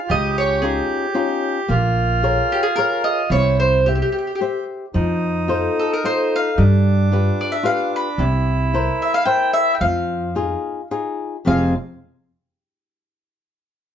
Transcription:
Already playing: accordion F4
0.08 upright bass C#2, nylon-string guitar C#3, accordion G4, mandolin D#5
0.38 mandolin C#5
0.62 nylon-string guitar C#4 D#4 F4, mandolin G#4
1.14 nylon-string guitar C#4 D#4 F4
1.68 upright bass A#1, nylon-string guitar A#3, accordion F4
2.23 nylon-string guitar G#4 A#4 C#5
2.52 mandolin G4
2.63 mandolin G#4
2.76 nylon-string guitar G#4 A#4 C#5, mandolin A#4
3.04 mandolin D#5
3.30 upright bass C2, nylon-string guitar C4, accordion E4, mandolin C#5
3.60 mandolin C5
3.84 accordion G4, mandolin G4, nylon-string guitar G4 C5 E5
3.95 mandolin G4
4.02 mandolin G4
4.12 mandolin G4
4.18 mandolin G4
4.27 mandolin G4
4.35 mandolin G4
4.41 nylon-string guitar G4 C5 E5
4.94 upright bass F2, nylon-string guitar F3, accordion D#4
5.48 nylon-string guitar F4 A4 C5
5.79 mandolin A4
5.93 mandolin A#4
6.04 nylon-string guitar F4 A4 C5, mandolin C5
6.36 mandolin F5
6.58 upright bass G2, nylon-string guitar G3, accordion D4
7.12 nylon-string guitar F4 G4 B4
7.41 mandolin D5
7.52 mandolin E5
7.63 nylon-string guitar F4 G4 B4, mandolin F5
7.96 mandolin B5
8.18 upright bass C2, nylon-string guitar C3, accordion E4
8.74 nylon-string guitar E4 A#4 C5
9.02 mandolin E5
9.14 mandolin F5
9.25 nylon-string guitar E4 A#4 C5, mandolin G5
9.53 mandolin E5
9.75 mandolin G5
9.81 upright bass F2, nylon-string guitar F3, mandolin F5
10.35 nylon-string guitar D#4 F4 G#4
10.91 nylon-string guitar D#4 F4 G#4
11.45 upright bass F1, nylon-string guitar F2 C3 F3 C4 G#4 D#5, accordion G#4, mandolin F5

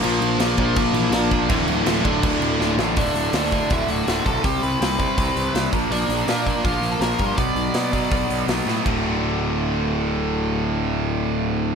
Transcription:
Already playing: distorted electric guitar A#2 F3 A#3
0.03 picked electric bass A#1, distorted electric guitar A#2 F3 A#3, lead electric guitar F3 F4, crash
0.21 picked electric bass A#1, crash
0.39 picked electric bass A#1, distorted electric guitar A#2 F3 A#3, snare, crash
0.57 picked electric bass A#1, distorted electric guitar A#2 F3 A#3, lead electric guitar F3 F4, kick, crash
0.76 picked electric bass A#1, distorted electric guitar A#2 F3 A#3, kick, crash
0.93 picked electric bass A#1, lead electric guitar E3 E4, crash
1.11 picked electric bass A#1, distorted electric guitar A#2 F3 A#3, lead electric guitar D4 D5, snare, crash
1.31 distorted electric guitar A#2 F3 A#3, kick, crash
1.49 picked electric bass D1, distorted electric guitar D2 A2 D3, lead electric guitar E3 E4, kick, crash
1.67 picked electric bass D1, crash
1.85 picked electric bass D1, distorted electric guitar D2 A2 D3, snare, crash
2.05 picked electric bass D1, distorted electric guitar D2 A2 D3, lead electric guitar D4 D5, kick, crash
2.23 picked electric bass D1, distorted electric guitar D2 A2 D3, kick, crash
2.41 picked electric bass D1, crash
2.59 picked electric bass D1, distorted electric guitar D2 A2 D3, snare
2.77 picked electric bass A1, distorted electric guitar D2 A2 D3, snare
2.96 picked electric bass D1, distorted electric guitar D2 A2 D3, lead electric guitar D4 D5, kick, open hi-hat
3.14 picked electric bass D1, open hi-hat
3.33 picked electric bass D2, distorted electric guitar D2 A2 D3, lead electric guitar D4 D5, snare, open hi-hat
3.52 distorted electric guitar D2 A2 D3, kick, open hi-hat
3.70 picked electric bass D1, distorted electric guitar D2 A2 D3, lead electric guitar E4 E5, kick, open hi-hat
3.88 picked electric bass D1, lead electric guitar F#4 F#5, open hi-hat
4.07 picked electric bass D1, distorted electric guitar D2 A2 D3, snare, open hi-hat
4.25 picked electric bass B1, distorted electric guitar D2 A2 D3, lead electric guitar A4 A5, kick, open hi-hat
4.44 picked electric bass C2, distorted electric guitar C3 G3 C4, lead electric guitar G4 G5, kick, open hi-hat
4.63 picked electric bass C2, lead electric guitar B4 B5, open hi-hat
4.80 picked electric bass C2, distorted electric guitar C3 G3 C4, snare, open hi-hat
4.98 distorted electric guitar C3 G3 C4, kick, open hi-hat
5.16 picked electric bass C2, distorted electric guitar C3 G3 C4, kick, open hi-hat
5.36 picked electric bass C2, open hi-hat
5.53 picked electric bass C2, distorted electric guitar C3 G3 C4, snare, open hi-hat
5.71 picked electric bass A#1, distorted electric guitar A#2 F3 A#3, kick, open hi-hat
5.90 picked electric bass A#1, distorted electric guitar A#2 F3 A#3, lead electric guitar D4 D5, open hi-hat
6.09 picked electric bass A#1, open hi-hat
6.26 picked electric bass A#2, distorted electric guitar A#2 F3 A#3, lead electric guitar D4 D5, snare, open hi-hat
6.47 distorted electric guitar A#2 F3 A#3, kick, open hi-hat
6.64 picked electric bass A#1, distorted electric guitar A#2 F3 A#3, lead electric guitar F4 F5, kick, open hi-hat
6.81 picked electric bass A#1, open hi-hat
6.92 lead electric guitar A4 A5
7.00 picked electric bass A#1, distorted electric guitar A#2 F3 A#3, lead electric guitar A#4 A#5, snare, open hi-hat
7.19 picked electric bass G2, distorted electric guitar A#2 F3 A#3, kick, open hi-hat
7.26 lead electric guitar C5 C6
7.37 picked electric bass B1, distorted electric guitar B2 F#3 B3, lead electric guitar D5 D6, kick, open hi-hat
7.55 picked electric bass B1, open hi-hat
7.74 picked electric bass B2, distorted electric guitar B2 F#3 B3, snare, open hi-hat
7.93 distorted electric guitar B2 F#3 B3, kick, open hi-hat
8.11 picked electric bass B1, distorted electric guitar B2 F#3 B3, kick, open hi-hat
8.29 picked electric bass B1, open hi-hat
8.48 picked electric bass B1, distorted electric guitar B2 F#3 B3, snare, open hi-hat
8.66 picked electric bass A2, distorted electric guitar B2 F#3 B3, snare
8.85 picked electric bass D1, distorted electric guitar D2 A2 D3 A3 F#4, kick, crash

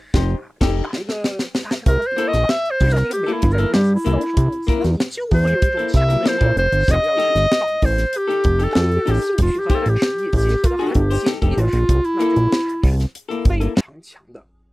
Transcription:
0.14 analog synth bass F1, hollow-body jazz guitar D#4 G4 C5, kick, snare
0.61 analog synth bass F1, hollow-body jazz guitar D#4 G4 A4, kick, snare, crash
0.93 snare
1.09 snare
1.24 snare
1.39 snare
1.55 snare
1.71 snare
1.86 analog synth bass C2, clarinet A#4, kick, closed hi-hat
2.02 closed hi-hat
2.07 clarinet C5
2.16 hollow-body jazz guitar A#3 E4 A4, closed hi-hat
2.28 clarinet D#5
2.33 analog synth bass A#1, snare, closed hi-hat
2.49 clarinet E5, snare
2.65 closed hi-hat
2.71 clarinet C5
2.80 analog synth bass C2, kick, open hi-hat
2.93 clarinet A#4, snare, closed hi-hat
3.11 clarinet G4, closed hi-hat
3.26 hollow-body jazz guitar A#3 E4 A4, closed hi-hat
3.33 clarinet E4
3.42 analog synth bass G1, kick, closed hi-hat
3.53 clarinet A#4
3.58 hollow-body jazz guitar A#3 E4 A4, closed hi-hat
3.73 analog synth bass G2, clarinet G4, snare
3.95 clarinet E4
4.05 analog synth bass C2, hollow-body jazz guitar A#3 E4 A4, closed hi-hat
4.17 clarinet E4
4.21 closed hi-hat
4.37 analog synth bass C2, kick, closed hi-hat
4.52 closed hi-hat
4.67 hollow-body jazz guitar A#3 E4 A#4, kick, closed hi-hat
4.84 analog synth bass E2, snare, closed hi-hat
5.00 snare
5.31 analog synth bass E2, clarinet C5, kick, open hi-hat
5.47 closed hi-hat
5.62 kick, closed hi-hat
5.77 hollow-body jazz guitar A#3 E4 A4, closed hi-hat
5.94 analog synth bass C2, clarinet E5, kick, closed hi-hat
6.08 hollow-body jazz guitar A#3 E4 A#4, closed hi-hat
6.23 hollow-body jazz guitar A#3 E4 A4, snare
6.28 clarinet C5
6.38 analog synth bass A#1, hollow-body jazz guitar A#3 E4 A4, kick, closed hi-hat
6.56 analog synth bass F1, clarinet C5, closed hi-hat
6.72 analog synth bass G1, closed hi-hat
6.88 analog synth bass F1, clarinet D#5, kick, closed hi-hat
7.04 closed hi-hat
7.17 hollow-body jazz guitar D#4 G4 A4, closed hi-hat
7.35 analog synth bass G1, snare, closed hi-hat
7.52 snare
7.68 closed hi-hat
7.82 analog synth bass A1, clarinet C5, kick, open hi-hat
7.98 snare, closed hi-hat
8.13 closed hi-hat
8.17 clarinet G4
8.27 hollow-body jazz guitar D#4 G4 A4, closed hi-hat
8.44 analog synth bass F1, kick, closed hi-hat
8.59 hollow-body jazz guitar D#4 G4 A4, closed hi-hat
8.64 clarinet A4
8.75 analog synth bass F2, snare
8.91 closed hi-hat
9.06 analog synth bass A1, hollow-body jazz guitar D#4 G4 A4, closed hi-hat
9.11 clarinet G4
9.22 closed hi-hat
9.38 analog synth bass F1, clarinet F4, kick, closed hi-hat
9.54 closed hi-hat
9.59 clarinet G4
9.69 hollow-body jazz guitar D#4 G4 C5, kick, closed hi-hat
9.75 clarinet A4
9.86 analog synth bass A1, clarinet G4, closed hi-hat
10.02 snare
10.18 closed hi-hat
10.33 analog synth bass A1, clarinet G4, kick, open hi-hat
10.49 snare, closed hi-hat
10.64 clarinet F4, kick, closed hi-hat
10.79 hollow-body jazz guitar D#4 G4 A4, closed hi-hat
10.89 clarinet F#4
10.95 analog synth bass G1, clarinet G4, kick, closed hi-hat
11.10 hollow-body jazz guitar D#4 G4 C5, closed hi-hat
11.26 hollow-body jazz guitar D#4 G4 A4, snare
11.42 analog synth bass F1, hollow-body jazz guitar D#4 G4 A4, kick, closed hi-hat
11.51 clarinet G4
11.57 analog synth bass A1, clarinet F4, closed hi-hat
11.73 analog synth bass A#1, closed hi-hat
11.89 analog synth bass C2, kick, closed hi-hat
12.05 clarinet E4, closed hi-hat
12.19 hollow-body jazz guitar A#3 E4 A4, closed hi-hat
12.36 analog synth bass A#1, closed hi-hat
12.52 snare
12.69 closed hi-hat
12.83 analog synth bass C2, kick, open hi-hat
13.00 snare, closed hi-hat
13.15 closed hi-hat
13.29 hollow-body jazz guitar A#3 E4 A4, closed hi-hat
13.45 analog synth bass G1, kick, closed hi-hat
13.60 hollow-body jazz guitar A#3 E4 A4, closed hi-hat
13.77 analog synth bass G2, snare

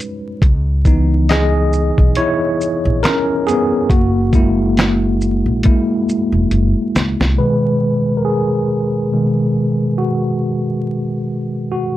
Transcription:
0.00 closed hi-hat, shaker
0.42 upright bass C#2, kick, closed hi-hat
0.85 tine electric piano E3 B3 D#4, kick, closed hi-hat, shaker
1.29 tine electric piano G#4 D#5, snare, clap, closed hi-hat
1.73 shaker
1.98 upright bass B1, kick
2.15 tine electric piano E4 C#5, closed hi-hat
2.61 shaker
2.85 upright bass A#1
3.03 tine electric piano C#4 A#4, snare, clap, closed hi-hat
3.47 tine electric piano B3 G#4, closed hi-hat, shaker
3.90 upright bass F#1, tine electric piano A#3 F#4, kick, closed hi-hat
4.33 tine electric piano G#3 A#3 E4, kick, closed hi-hat, shaker
4.77 snare, clap, closed hi-hat
5.21 shaker
5.46 upright bass A#1
5.63 tine electric piano G#3 A#3 E4, kick, closed hi-hat
6.09 shaker
6.32 upright bass E1
6.51 upright bass F#1, closed hi-hat
6.95 upright bass C#2, snare, closed hi-hat, shaker
7.20 upright bass C2, snare
7.38 tine electric piano B2 D#3 G#3 B4
8.17 tine electric piano A#4
8.25 tine electric piano G#4
9.12 tine electric piano B2 D#3 G#3
9.98 tine electric piano F#4
11.72 tine electric piano F#4

